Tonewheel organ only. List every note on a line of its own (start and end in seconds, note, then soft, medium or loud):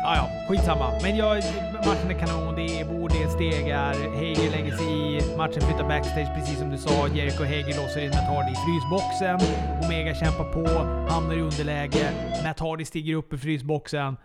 0.00 0.53 A3 medium
0.00 0.53 E4 medium
0.54 5.56 A3 medium
0.54 5.56 E4 medium
5.60 10.61 C#3 medium
5.60 10.61 E4 medium
5.60 10.61 F#4 medium
10.65 12.47 B3 medium
10.65 12.47 F4 medium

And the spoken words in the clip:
Ja, ja, skitsamma. Men jag, matchen är kanon, det är bord, det är stegar, Hager lägger sig i, matchen flyttar backstage precis som du sa. Jericho och Hager låser in Matt Hardy i frysboxen. Omega kämpar på, hamnar i underläge. Matt Hardy stiger upp i frysboxen.